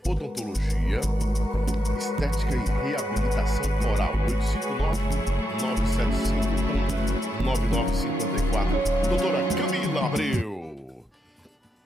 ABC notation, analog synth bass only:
X:1
M:4/4
L:1/16
Q:"Swing 16ths" 1/4=92
K:G#m
V:1 name="Analog synth bass" clef=bass
G,,, z2 G,,,3 G,,,3 G,,,3 z G,,,3 | G,,, z2 G,,,3 G,,,3 G,,,3 z F,,,3 | F,,, z2 F,,,3 F,,,3 F,,,3 z F,,,3 | D,,, z2 D,,,3 D,,,2 z8 |]